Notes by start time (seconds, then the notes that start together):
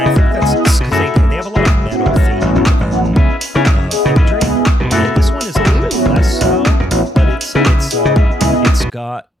Already playing: B3 E4 G#4 D#5
0.06 C#3, shaker
0.16 G#2 C#4 E4 F#4, kick, shaker
0.30 B3 E4 G#4 D#5, shaker
0.41 C#2, muted clean electric guitar stroke, shaker
0.56 shaker
0.66 B3 D#4 E4 B4, kick, clap, shaker
0.80 B2, shaker
0.91 F#2 A3 C#4 E4 F#4 G#4 A4, shaker
1.06 shaker
1.16 F#2 A3 C#4 E4 G#4, kick, shaker
1.30 shaker
1.42 shaker
1.55 F#1 A3 C#4 E4 F#4 G#4, shaker
1.66 kick, clap
1.81 shaker
1.91 B3 C#4 E4 F#4, muted slap bass stroke, shaker
2.06 F#1, high conga, shaker
2.16 A1 C#4 F#4 A4, kick, shaker
2.30 B3 C#4 E4 F#4, shaker
2.41 A1, muted clean electric guitar stroke, shaker
2.55 A1, shaker
2.66 B3 C#4 E4 A4, kick, clap, shaker
2.80 A1, shaker
2.91 B3 C#4 E4 F#4, muted clean electric guitar stroke, shaker
3.05 muted clean electric guitar stroke, shaker
3.16 C#2 B3 C#4 D#4 E4 G#4 B4, kick, shaker
3.30 shaker
3.41 open hi-hat, shaker
3.55 C#3 B3 C#4 D#4 E4 G#4 C#5, cross-stick, shaker
3.66 kick, clap, shaker
3.81 shaker
3.91 B3 E4 G#4 D#5, open hi-hat, shaker
4.05 C#3, shaker
4.16 G#2 C#4 E4 B4, kick, shaker
4.30 B3 E4 G#4 D#5, shaker
4.41 C#2, muted clean electric guitar stroke, open hi-hat, low conga, shaker
4.55 shaker
4.66 B3 D#4 E4 B4, kick, clap, shaker
4.80 B2, cross-stick, low conga, shaker
4.91 F#2 A3 C#4 E4 F#4 G#4 A4, open hi-hat, shaker
5.05 cross-stick, shaker
5.16 F#2 A3 C#4 E4 G#4, kick, shaker
5.31 shaker
5.40 open hi-hat, shaker
5.55 F#1 A3 C#4 E4 F#4 G#4 A4, shaker
5.66 kick, clap, shaker
5.81 shaker
5.91 B3 C#4 E4 F#4, muted slap bass stroke, open hi-hat, shaker
6.05 F#1, high conga, shaker
6.16 A1 C#4 F#4 A4, kick, shaker
6.30 B3 C#4 E4 F#4, shaker
6.41 A1, muted clean electric guitar stroke, open hi-hat, low conga, shaker
6.56 shaker
6.66 B3 C#4 E4 A4, kick, clap, shaker
6.80 F#2, cross-stick, low conga, shaker
6.91 A1 B3 C#4 E4 F#4, muted clean electric guitar stroke, open hi-hat, shaker
7.05 muted clean electric guitar stroke, shaker
7.16 C#2 B3 C#4 D#4 E4 G#4 B4, kick, shaker
7.31 shaker
7.41 open hi-hat, shaker
7.55 C#3 B3 C#4 D#4 E4 G#4 B4, cross-stick, shaker
7.66 kick, clap, shaker
7.81 shaker
7.91 B3 E4 G#4 D#5, open hi-hat, shaker
8.05 C#3, shaker
8.16 G#2 C#4 E4 B4, kick, shaker
8.30 B3 E4 G#4 D#5, shaker
8.41 C#2, muted clean electric guitar stroke, open hi-hat, low conga, shaker
8.55 shaker
8.66 B3 D#4 E4 B4, kick, clap, shaker
8.80 B2, cross-stick, low conga, shaker